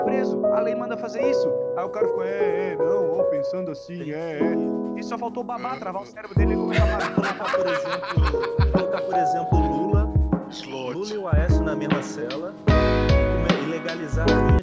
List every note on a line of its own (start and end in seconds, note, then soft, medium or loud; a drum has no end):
0.00 0.29 C#5 medium
0.00 0.29 F#5 medium
0.05 1.20 G#3 medium
0.05 1.20 B3 soft
0.05 1.21 F#4 medium
0.43 1.20 D#5 loud
1.18 1.24 C#5 medium
1.23 1.98 B4 medium
2.01 2.43 A#4 medium
2.40 2.82 G#4 medium
2.80 2.89 B4 medium
3.19 3.95 C#5 medium
4.40 4.96 G#3 medium
4.40 4.97 B3 soft
4.40 4.97 E4 medium
6.36 7.52 F#3 medium
6.36 7.52 A#3 soft
6.36 7.52 E4 medium
6.36 kick medium
6.36 closed hi-hat medium
6.75 7.57 E5 medium
6.75 kick medium
6.75 closed hi-hat medium
7.17 snare loud
7.17 closed hi-hat medium
7.53 8.36 C#5 medium
7.53 closed hi-hat medium
7.96 closed hi-hat medium
8.17 kick medium
8.33 8.75 A#4 medium
8.33 closed hi-hat medium
8.59 kick medium
8.74 9.14 C#5 medium
8.74 snare loud
8.74 closed hi-hat medium
9.13 9.22 F#5 loud
9.13 closed hi-hat medium
9.52 11.49 E3 medium
9.52 11.49 G#3 soft
9.52 11.50 D#4 medium
9.52 10.28 G#5 loud
9.52 kick loud
9.52 closed hi-hat medium
9.92 kick loud
9.92 closed hi-hat medium
10.15 kick medium
10.32 snare loud
10.32 closed hi-hat medium
10.71 closed hi-hat medium
11.11 closed hi-hat medium
11.33 kick medium
11.37 snare soft
11.49 11.86 E3 soft
11.49 11.86 G#3 soft
11.49 11.86 D#4 soft
11.49 kick medium
11.49 closed hi-hat medium
11.90 snare loud
11.90 closed hi-hat medium
12.30 closed hi-hat medium
12.67 13.43 G#1 loud
12.67 13.97 G#3 medium
12.67 13.98 B3 medium
12.67 13.99 D#4 medium
12.67 13.05 D#5 medium
12.67 kick loud
12.67 closed hi-hat medium
12.67 crash loud
12.72 14.00 F#4 medium
12.72 14.01 B4 medium
13.09 14.23 C#5 medium
13.09 kick loud
13.09 closed hi-hat medium
13.49 snare loud
13.49 closed hi-hat medium
13.89 closed hi-hat medium
14.13 14.59 G#1 medium
14.25 14.59 G#3 medium
14.25 14.59 B3 medium
14.25 14.59 D#4 medium
14.25 14.59 B4 medium
14.25 closed hi-hat medium
14.30 14.59 F#4 medium
14.30 14.59 B4 medium
14.49 kick loud